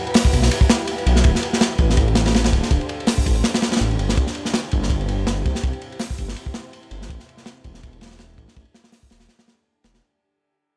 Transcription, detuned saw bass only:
0, 0, Header, 1, 2, 480
1, 0, Start_track
1, 0, Tempo, 365854
1, 1632, Time_signature, 4, 2, 24, 8
1, 14128, End_track
2, 0, Start_track
2, 0, Title_t, "Detuned saw bass"
2, 0, Program_c, 0, 39
2, 439, Note_on_c, 0, 35, 90
2, 654, Note_off_c, 0, 35, 0
2, 1396, Note_on_c, 0, 35, 102
2, 1612, Note_off_c, 0, 35, 0
2, 1638, Note_on_c, 0, 26, 100
2, 1753, Note_off_c, 0, 26, 0
2, 2345, Note_on_c, 0, 33, 88
2, 2567, Note_off_c, 0, 33, 0
2, 2588, Note_on_c, 0, 33, 91
2, 3293, Note_off_c, 0, 33, 0
2, 3314, Note_on_c, 0, 26, 102
2, 3431, Note_off_c, 0, 26, 0
2, 3555, Note_on_c, 0, 26, 101
2, 3671, Note_off_c, 0, 26, 0
2, 4279, Note_on_c, 0, 33, 89
2, 4494, Note_off_c, 0, 33, 0
2, 4995, Note_on_c, 0, 33, 86
2, 5212, Note_off_c, 0, 33, 0
2, 5236, Note_on_c, 0, 31, 80
2, 5369, Note_on_c, 0, 33, 101
2, 5389, Note_off_c, 0, 31, 0
2, 5464, Note_off_c, 0, 33, 0
2, 5477, Note_on_c, 0, 36, 98
2, 5592, Note_off_c, 0, 36, 0
2, 6207, Note_on_c, 0, 31, 91
2, 6418, Note_off_c, 0, 31, 0
2, 6427, Note_on_c, 0, 31, 86
2, 7132, Note_off_c, 0, 31, 0
2, 7158, Note_on_c, 0, 36, 98
2, 7273, Note_off_c, 0, 36, 0
2, 7394, Note_on_c, 0, 36, 96
2, 7511, Note_off_c, 0, 36, 0
2, 8118, Note_on_c, 0, 31, 90
2, 8333, Note_off_c, 0, 31, 0
2, 9068, Note_on_c, 0, 31, 95
2, 9288, Note_off_c, 0, 31, 0
2, 9309, Note_on_c, 0, 33, 99
2, 9428, Note_off_c, 0, 33, 0
2, 10033, Note_on_c, 0, 28, 89
2, 10251, Note_off_c, 0, 28, 0
2, 10278, Note_on_c, 0, 28, 88
2, 10977, Note_off_c, 0, 28, 0
2, 10995, Note_on_c, 0, 33, 98
2, 11111, Note_off_c, 0, 33, 0
2, 11239, Note_on_c, 0, 33, 97
2, 11353, Note_off_c, 0, 33, 0
2, 11958, Note_on_c, 0, 28, 87
2, 12173, Note_off_c, 0, 28, 0
2, 12915, Note_on_c, 0, 28, 97
2, 13132, Note_off_c, 0, 28, 0
2, 14128, End_track
0, 0, End_of_file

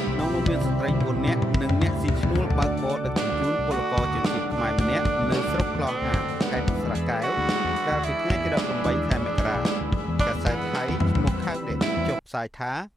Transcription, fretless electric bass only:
0, 0, Header, 1, 2, 480
1, 0, Start_track
1, 0, Tempo, 540541
1, 411, Time_signature, 4, 2, 24, 8
1, 10829, End_track
2, 0, Start_track
2, 0, Title_t, "Fretless electric bass"
2, 0, Program_c, 0, 35
2, 59, Note_on_c, 0, 36, 90
2, 142, Note_off_c, 0, 36, 0
2, 170, Note_on_c, 0, 34, 103
2, 269, Note_off_c, 0, 34, 0
2, 299, Note_on_c, 0, 35, 91
2, 381, Note_off_c, 0, 35, 0
2, 411, Note_on_c, 0, 36, 99
2, 690, Note_off_c, 0, 36, 0
2, 782, Note_on_c, 0, 36, 89
2, 863, Note_off_c, 0, 36, 0
2, 1019, Note_on_c, 0, 36, 87
2, 1102, Note_off_c, 0, 36, 0
2, 1129, Note_on_c, 0, 48, 91
2, 1310, Note_off_c, 0, 48, 0
2, 1608, Note_on_c, 0, 38, 92
2, 1789, Note_off_c, 0, 38, 0
2, 1981, Note_on_c, 0, 40, 88
2, 2063, Note_off_c, 0, 40, 0
2, 2088, Note_on_c, 0, 38, 99
2, 2188, Note_off_c, 0, 38, 0
2, 2220, Note_on_c, 0, 37, 85
2, 2302, Note_off_c, 0, 37, 0
2, 2328, Note_on_c, 0, 38, 90
2, 2428, Note_off_c, 0, 38, 0
2, 2699, Note_on_c, 0, 36, 77
2, 2781, Note_off_c, 0, 36, 0
2, 2941, Note_on_c, 0, 38, 80
2, 3022, Note_off_c, 0, 38, 0
2, 3180, Note_on_c, 0, 36, 77
2, 3361, Note_off_c, 0, 36, 0
2, 3529, Note_on_c, 0, 38, 84
2, 3710, Note_off_c, 0, 38, 0
2, 4009, Note_on_c, 0, 37, 92
2, 4190, Note_off_c, 0, 37, 0
2, 4248, Note_on_c, 0, 38, 92
2, 4348, Note_off_c, 0, 38, 0
2, 4623, Note_on_c, 0, 36, 78
2, 4704, Note_off_c, 0, 36, 0
2, 4858, Note_on_c, 0, 38, 80
2, 4941, Note_off_c, 0, 38, 0
2, 5102, Note_on_c, 0, 40, 82
2, 5183, Note_off_c, 0, 40, 0
2, 5341, Note_on_c, 0, 38, 96
2, 5422, Note_off_c, 0, 38, 0
2, 5450, Note_on_c, 0, 50, 101
2, 5630, Note_off_c, 0, 50, 0
2, 5822, Note_on_c, 0, 38, 88
2, 5903, Note_off_c, 0, 38, 0
2, 5930, Note_on_c, 0, 40, 93
2, 6029, Note_off_c, 0, 40, 0
2, 6064, Note_on_c, 0, 39, 81
2, 6145, Note_off_c, 0, 39, 0
2, 6174, Note_on_c, 0, 40, 106
2, 6272, Note_off_c, 0, 40, 0
2, 6545, Note_on_c, 0, 38, 87
2, 6625, Note_off_c, 0, 38, 0
2, 6784, Note_on_c, 0, 40, 83
2, 6865, Note_off_c, 0, 40, 0
2, 7024, Note_on_c, 0, 38, 87
2, 7204, Note_off_c, 0, 38, 0
2, 7372, Note_on_c, 0, 40, 75
2, 7551, Note_off_c, 0, 40, 0
2, 7853, Note_on_c, 0, 39, 82
2, 8032, Note_off_c, 0, 39, 0
2, 8092, Note_on_c, 0, 40, 98
2, 8191, Note_off_c, 0, 40, 0
2, 8466, Note_on_c, 0, 35, 83
2, 8546, Note_off_c, 0, 35, 0
2, 8706, Note_on_c, 0, 38, 79
2, 8786, Note_off_c, 0, 38, 0
2, 8946, Note_on_c, 0, 40, 80
2, 9026, Note_off_c, 0, 40, 0
2, 9185, Note_on_c, 0, 40, 94
2, 9265, Note_off_c, 0, 40, 0
2, 9293, Note_on_c, 0, 52, 94
2, 9472, Note_off_c, 0, 52, 0
2, 9664, Note_on_c, 0, 40, 87
2, 9745, Note_off_c, 0, 40, 0
2, 9770, Note_on_c, 0, 40, 98
2, 9869, Note_off_c, 0, 40, 0
2, 9902, Note_on_c, 0, 39, 76
2, 9984, Note_off_c, 0, 39, 0
2, 10012, Note_on_c, 0, 40, 91
2, 10111, Note_off_c, 0, 40, 0
2, 10383, Note_on_c, 0, 38, 85
2, 10464, Note_off_c, 0, 38, 0
2, 10626, Note_on_c, 0, 40, 78
2, 10706, Note_off_c, 0, 40, 0
2, 10829, End_track
0, 0, End_of_file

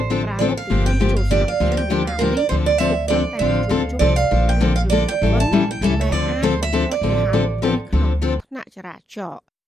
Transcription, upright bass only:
0, 0, Header, 1, 2, 480
1, 0, Start_track
1, 0, Key_signature, -1, "minor"
1, 0, Tempo, 300601
1, 1127, Time_signature, 3, 2, 24, 8
1, 13416, End_track
2, 0, Start_track
2, 0, Title_t, "Upright bass"
2, 0, Program_c, 0, 32
2, 0, Note_on_c, 0, 33, 76
2, 839, Note_off_c, 0, 33, 0
2, 1124, Note_on_c, 0, 31, 81
2, 2280, Note_off_c, 0, 31, 0
2, 2560, Note_on_c, 0, 38, 78
2, 3718, Note_off_c, 0, 38, 0
2, 4012, Note_on_c, 0, 38, 85
2, 5164, Note_off_c, 0, 38, 0
2, 5433, Note_on_c, 0, 33, 73
2, 5825, Note_off_c, 0, 33, 0
2, 5921, Note_on_c, 0, 38, 78
2, 6334, Note_off_c, 0, 38, 0
2, 6392, Note_on_c, 0, 36, 74
2, 6808, Note_off_c, 0, 36, 0
2, 6889, Note_on_c, 0, 34, 85
2, 8042, Note_off_c, 0, 34, 0
2, 8329, Note_on_c, 0, 33, 87
2, 8714, Note_off_c, 0, 33, 0
2, 8802, Note_on_c, 0, 34, 79
2, 9213, Note_off_c, 0, 34, 0
2, 9282, Note_on_c, 0, 37, 83
2, 9693, Note_off_c, 0, 37, 0
2, 9758, Note_on_c, 0, 38, 87
2, 10913, Note_off_c, 0, 38, 0
2, 11200, Note_on_c, 0, 33, 76
2, 12355, Note_off_c, 0, 33, 0
2, 12656, Note_on_c, 0, 38, 86
2, 13416, Note_off_c, 0, 38, 0
2, 13416, End_track
0, 0, End_of_file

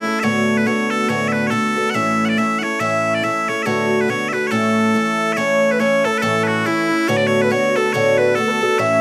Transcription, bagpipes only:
0, 0, Header, 1, 2, 480
1, 0, Start_track
1, 0, Key_signature, 3, "major"
1, 0, Tempo, 428571
1, 249, Time_signature, 2, 2, 24, 8
1, 10089, End_track
2, 0, Start_track
2, 0, Title_t, "Bagpipes"
2, 0, Program_c, 0, 109
2, 0, Note_on_c, 0, 64, 60
2, 221, Note_off_c, 0, 64, 0
2, 221, Note_on_c, 0, 76, 93
2, 265, Note_off_c, 0, 76, 0
2, 265, Note_on_c, 0, 73, 93
2, 639, Note_off_c, 0, 73, 0
2, 639, Note_on_c, 0, 71, 74
2, 745, Note_off_c, 0, 71, 0
2, 745, Note_on_c, 0, 73, 74
2, 1011, Note_off_c, 0, 73, 0
2, 1011, Note_on_c, 0, 69, 69
2, 1218, Note_off_c, 0, 69, 0
2, 1218, Note_on_c, 0, 73, 88
2, 1435, Note_off_c, 0, 73, 0
2, 1435, Note_on_c, 0, 76, 73
2, 1481, Note_off_c, 0, 76, 0
2, 1481, Note_on_c, 0, 71, 73
2, 1644, Note_off_c, 0, 71, 0
2, 1644, Note_on_c, 0, 73, 67
2, 1682, Note_off_c, 0, 73, 0
2, 1682, Note_on_c, 0, 69, 67
2, 2130, Note_off_c, 0, 69, 0
2, 2130, Note_on_c, 0, 78, 95
2, 2180, Note_off_c, 0, 78, 0
2, 2180, Note_on_c, 0, 76, 95
2, 2521, Note_off_c, 0, 76, 0
2, 2521, Note_on_c, 0, 78, 72
2, 2562, Note_off_c, 0, 78, 0
2, 2562, Note_on_c, 0, 74, 72
2, 2662, Note_off_c, 0, 74, 0
2, 2662, Note_on_c, 0, 76, 80
2, 2897, Note_off_c, 0, 76, 0
2, 2897, Note_on_c, 0, 78, 77
2, 2946, Note_off_c, 0, 78, 0
2, 2946, Note_on_c, 0, 73, 77
2, 3135, Note_off_c, 0, 73, 0
2, 3135, Note_on_c, 0, 76, 87
2, 3520, Note_off_c, 0, 76, 0
2, 3520, Note_on_c, 0, 74, 75
2, 3623, Note_off_c, 0, 74, 0
2, 3623, Note_on_c, 0, 76, 80
2, 3904, Note_off_c, 0, 76, 0
2, 3904, Note_on_c, 0, 73, 75
2, 4062, Note_off_c, 0, 73, 0
2, 4062, Note_on_c, 0, 76, 70
2, 4099, Note_off_c, 0, 76, 0
2, 4099, Note_on_c, 0, 73, 70
2, 4485, Note_off_c, 0, 73, 0
2, 4485, Note_on_c, 0, 71, 67
2, 4589, Note_off_c, 0, 71, 0
2, 4589, Note_on_c, 0, 73, 76
2, 4800, Note_off_c, 0, 73, 0
2, 4800, Note_on_c, 0, 76, 67
2, 4851, Note_off_c, 0, 76, 0
2, 4851, Note_on_c, 0, 71, 67
2, 5004, Note_off_c, 0, 71, 0
2, 5004, Note_on_c, 0, 73, 67
2, 5051, Note_off_c, 0, 73, 0
2, 5051, Note_on_c, 0, 69, 67
2, 5968, Note_off_c, 0, 69, 0
2, 5968, Note_on_c, 0, 76, 83
2, 6014, Note_off_c, 0, 76, 0
2, 6014, Note_on_c, 0, 73, 83
2, 6394, Note_off_c, 0, 73, 0
2, 6394, Note_on_c, 0, 71, 60
2, 6491, Note_off_c, 0, 71, 0
2, 6491, Note_on_c, 0, 73, 81
2, 6770, Note_off_c, 0, 73, 0
2, 6770, Note_on_c, 0, 69, 73
2, 6923, Note_off_c, 0, 69, 0
2, 6923, Note_on_c, 0, 71, 84
2, 6966, Note_off_c, 0, 71, 0
2, 6966, Note_on_c, 0, 69, 84
2, 7208, Note_off_c, 0, 69, 0
2, 7208, Note_on_c, 0, 71, 73
2, 7253, Note_off_c, 0, 71, 0
2, 7253, Note_on_c, 0, 66, 73
2, 7461, Note_off_c, 0, 66, 0
2, 7461, Note_on_c, 0, 64, 70
2, 7931, Note_off_c, 0, 64, 0
2, 7931, Note_on_c, 0, 73, 81
2, 8031, Note_off_c, 0, 73, 0
2, 8031, Note_on_c, 0, 74, 73
2, 8141, Note_off_c, 0, 74, 0
2, 8141, Note_on_c, 0, 73, 83
2, 8303, Note_off_c, 0, 73, 0
2, 8303, Note_on_c, 0, 71, 75
2, 8416, Note_off_c, 0, 71, 0
2, 8416, Note_on_c, 0, 73, 69
2, 8689, Note_off_c, 0, 73, 0
2, 8689, Note_on_c, 0, 69, 65
2, 8879, Note_off_c, 0, 69, 0
2, 8879, Note_on_c, 0, 73, 83
2, 9154, Note_off_c, 0, 73, 0
2, 9154, Note_on_c, 0, 71, 69
2, 9355, Note_off_c, 0, 71, 0
2, 9355, Note_on_c, 0, 69, 89
2, 9841, Note_off_c, 0, 69, 0
2, 9841, Note_on_c, 0, 76, 85
2, 10089, Note_off_c, 0, 76, 0
2, 10089, End_track
0, 0, End_of_file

